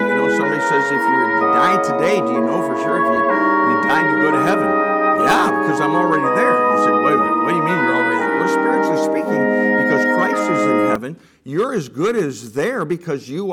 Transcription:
0.00 0.31 E2 soft
0.00 0.42 G#3 soft
0.00 0.42 E4 soft
0.00 0.41 B4 medium
0.00 0.42 G#5 medium
0.42 1.30 C#3 medium
0.42 1.39 A#4 medium
0.42 1.40 A#5 medium
0.92 1.87 A#3 soft
0.92 1.87 E4 soft
1.41 2.24 C#3 soft
1.41 2.06 D#5 medium
1.41 2.07 F#5 medium
1.89 2.80 A#3 soft
1.89 2.79 E4 soft
2.35 3.17 C#3 soft
2.35 3.31 C#5 medium
2.35 3.31 E5 soft
2.81 3.28 A#3 soft
2.81 3.28 E4 soft
3.28 4.19 C#3 medium
3.28 3.77 G3 soft
3.28 3.78 D#4 soft
3.28 4.33 A#4 medium
3.28 3.82 C#6 medium
3.78 4.78 G3 soft
3.78 4.79 D#4 soft
3.78 4.35 A#5 soft
4.31 5.17 C#3 medium
4.31 5.28 D#5 medium
4.31 5.32 G5 soft
4.81 5.73 G3 soft
4.81 5.74 D#4 soft
5.28 6.11 C#3 soft
5.28 6.21 C#5 medium
5.28 5.78 G#5 soft
5.75 6.21 G3 soft
5.75 6.22 D#4 soft
5.75 6.22 A#5 soft
6.22 7.07 B2 soft
6.22 7.66 D#5 medium
6.22 6.72 B5 medium
6.69 7.17 G#3 soft
6.69 7.18 D#4 soft
6.69 7.22 G#5 soft
7.19 8.07 C#3 soft
7.19 7.68 A#3 soft
7.19 7.68 E4 soft
7.19 8.20 A#5 soft
7.68 8.18 A#3 soft
7.68 8.18 E4 soft
7.68 8.22 B4 medium
8.18 9.13 D#3 soft
8.18 8.71 G3 soft
8.18 8.70 C#4 soft
8.18 8.95 A#4 soft
8.18 8.70 G5 soft
8.71 9.24 G3 soft
8.71 9.24 C#4 soft
8.71 9.24 D#5 soft
9.24 10.20 G#2 soft
9.24 9.78 G#3 soft
9.24 9.78 B3 soft
9.24 10.35 A#4 medium
9.24 10.96 D#5 soft
9.78 10.85 G#3 soft
9.78 10.21 B3 soft
10.31 10.96 G#2 soft
10.31 10.88 D#4 soft
10.31 10.96 G#4 soft
10.86 10.96 G#3 soft
10.86 10.96 C#4 soft

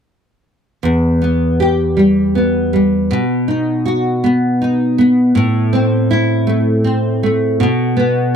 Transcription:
0.83 3.11 E2 soft
1.22 2.35 B3 soft
1.60 3.19 G4 soft
1.97 2.72 G3 soft
2.35 3.48 B3 soft
2.73 3.19 G3 soft
3.11 5.35 B2 soft
3.48 4.60 D#4 soft
3.86 5.43 F#4 soft
4.24 4.97 B3 soft
4.62 5.44 D#4 soft
4.98 5.44 B3 soft
5.35 7.60 A2 soft
5.73 6.83 C4 soft
6.11 7.68 E4 soft
6.47 7.22 A3 soft
6.84 7.67 C4 soft
7.23 7.68 A3 soft
7.60 8.36 B2 medium
7.97 8.36 B3 soft

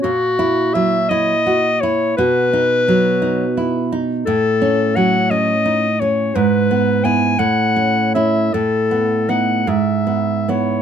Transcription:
0.02 2.14 A#2 medium
0.02 0.76 F#4 medium
0.39 0.96 E4 medium
0.74 1.32 F#3 medium
0.74 1.11 E5 loud
1.09 1.68 E4 medium
1.09 1.82 D#5 medium
1.46 1.82 F#4 soft
1.81 2.18 E4 medium
1.81 2.16 C#5 medium
2.17 4.24 B2 medium
2.17 3.89 B4 loud
2.53 3.08 D#4 medium
2.88 3.44 F#3 medium
3.22 3.79 D#4 medium
3.57 3.93 E4 medium
3.92 4.27 D#4 medium
4.26 6.31 A2 medium
4.26 4.97 A4 medium
4.62 5.17 C#4 medium
4.96 5.51 F#3 medium
4.96 5.32 F#5 medium
5.30 5.86 C#4 medium
5.30 6.02 D#5 medium
5.66 6.01 D#4 soft
6.00 6.36 C#4 medium
6.00 6.37 C#5 medium
6.35 7.36 G#2 medium
6.35 7.06 B4 medium
6.71 7.03 B3 medium
7.05 7.36 B3 soft
7.05 7.36 E4 soft
7.05 7.41 G#5 medium
7.39 8.49 A2 medium
7.39 8.14 F#5 medium
7.76 8.14 C#4 medium
8.15 8.49 C#4 soft
8.15 8.50 E4 soft
8.15 8.55 E5 medium
8.53 9.65 A2 medium
8.53 9.31 A4 medium
8.91 9.28 B3 soft
9.29 9.63 B3 soft
9.29 9.64 D#4 soft
9.29 9.70 F#5 medium
9.67 10.82 G#2 medium
9.67 10.51 E5 medium
10.07 10.47 B3 soft
10.48 10.82 B3 soft
10.48 10.82 E4 soft
10.48 10.82 C#5 medium

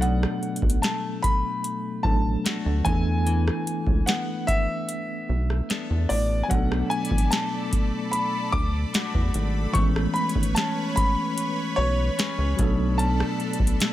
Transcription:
0.00 0.26 B1 loud
0.00 2.94 B2 medium
0.00 1.99 F#3 medium
0.00 2.00 A3 medium
0.00 2.01 B3 medium
0.00 2.02 D4 medium
0.00 2.02 A4 medium
0.00 0.86 B4 medium
0.00 0.79 F#5 medium
0.00 closed hi-hat medium
0.23 cross-stick loud
0.43 closed hi-hat soft
0.56 closed hi-hat medium
0.62 0.79 B1 medium
0.62 kick loud
0.70 closed hi-hat medium
0.82 2.45 A3 medium
0.82 1.24 A5 medium
0.82 snare loud
0.82 closed hi-hat medium
1.22 2.07 B5 loud
1.22 kick loud
1.22 closed hi-hat medium
1.64 closed hi-hat medium
2.03 2.37 A1 loud
2.03 2.85 F#3 medium
2.03 2.83 A3 soft
2.03 2.85 B3 medium
2.03 2.87 D4 soft
2.03 2.87 A4 medium
2.03 2.87 A5 loud
2.03 kick loud
2.45 4.07 A3 medium
2.45 3.30 D4 medium
2.45 2.95 F#4 medium
2.45 snare loud
2.45 closed hi-hat medium
2.66 2.82 D2 loud
2.84 3.50 E2 loud
2.84 6.05 E3 medium
2.84 3.25 E3 medium
2.84 6.06 A3 medium
2.84 6.06 B3 medium
2.84 4.11 G#5 loud
2.84 kick loud
2.84 closed hi-hat medium
2.88 6.07 D4 medium
2.88 6.08 A4 medium
3.27 6.51 E3 medium
3.27 closed hi-hat medium
3.48 cross-stick loud
3.67 closed hi-hat medium
3.87 4.03 C#2 medium
3.87 kick loud
4.06 5.69 B3 medium
4.06 4.49 F#5 medium
4.06 snare loud
4.06 closed hi-hat medium
4.47 6.15 E5 loud
4.47 kick loud
4.47 closed hi-hat medium
4.89 closed hi-hat medium
5.29 5.61 B1 medium
5.50 cross-stick medium
5.70 7.32 B3 medium
5.70 8.94 D4 medium
5.70 8.95 A4 medium
5.70 snare loud
5.70 closed hi-hat medium
5.90 6.06 E2 loud
6.09 6.42 A1 loud
6.09 6.44 D5 loud
6.09 open hi-hat medium
6.43 6.51 G#5 medium
6.48 6.83 B1 loud
6.48 9.75 B2 medium
6.48 9.70 F#3 medium
6.48 9.71 A3 medium
6.48 9.71 B3 medium
6.48 9.72 A4 medium
6.48 9.72 D5 medium
6.48 6.88 F#5 loud
6.48 13.92 B5 medium
6.48 kick loud
6.48 closed hi-hat medium
6.52 9.72 D4 medium
6.52 9.73 A4 medium
6.72 cross-stick loud
6.90 7.32 G#5 loud
6.90 closed hi-hat soft
7.05 closed hi-hat medium
7.11 7.27 A1 medium
7.11 kick loud
7.18 closed hi-hat medium
7.31 8.94 A3 medium
7.31 8.15 A5 loud
7.31 snare loud
7.31 closed hi-hat medium
7.73 kick loud
7.73 closed hi-hat medium
8.11 8.50 B5 loud
8.11 closed hi-hat medium
8.52 8.85 D2 medium
8.52 9.78 D6 loud
8.52 kick loud
8.94 9.75 A3 medium
8.94 9.84 D4 medium
8.94 9.84 F#4 medium
8.94 snare loud
8.94 closed hi-hat medium
9.14 9.31 E2 medium
9.14 kick medium
9.34 9.67 G#1 loud
9.34 closed hi-hat medium
9.73 10.07 A1 loud
9.73 12.54 E3 medium
9.73 12.54 A3 medium
9.73 13.02 A3 medium
9.73 12.55 B3 medium
9.73 12.56 B4 medium
9.73 12.56 C#5 medium
9.73 9.83 C#6 loud
9.73 kick loud
9.73 closed hi-hat medium
9.77 12.56 G#3 medium
9.77 12.56 C#4 medium
9.96 cross-stick loud
10.14 10.23 B5 loud
10.14 closed hi-hat soft
10.29 closed hi-hat medium
10.35 10.52 G#1 loud
10.35 kick loud
10.43 closed hi-hat medium
10.55 12.17 C#4 medium
10.55 10.97 A5 loud
10.55 snare loud
10.55 closed hi-hat medium
10.96 11.80 B5 loud
10.96 kick loud
10.96 closed hi-hat medium
11.38 closed hi-hat medium
11.76 12.10 B1 loud
11.76 13.02 C#5 loud
12.19 12.67 C#4 medium
12.19 12.67 G#4 medium
12.19 13.83 B4 medium
12.19 snare loud
12.19 closed hi-hat medium
12.38 12.55 C#2 loud
12.56 13.23 B1 loud
12.56 12.98 B2 medium
12.56 13.92 F#3 medium
12.56 13.92 A3 medium
12.56 13.92 B3 medium
12.56 13.92 D4 medium
12.56 13.92 A4 medium
12.56 kick loud
12.56 closed hi-hat medium
12.61 13.92 D4 medium
12.61 13.92 A4 medium
12.98 13.92 B2 medium
12.98 13.92 A5 loud
12.98 closed hi-hat medium
13.20 cross-stick loud
13.40 closed hi-hat soft
13.53 closed hi-hat medium
13.60 13.76 B1 medium
13.60 kick loud
13.67 closed hi-hat medium
13.80 13.92 A3 medium
13.80 snare loud
13.80 closed hi-hat medium

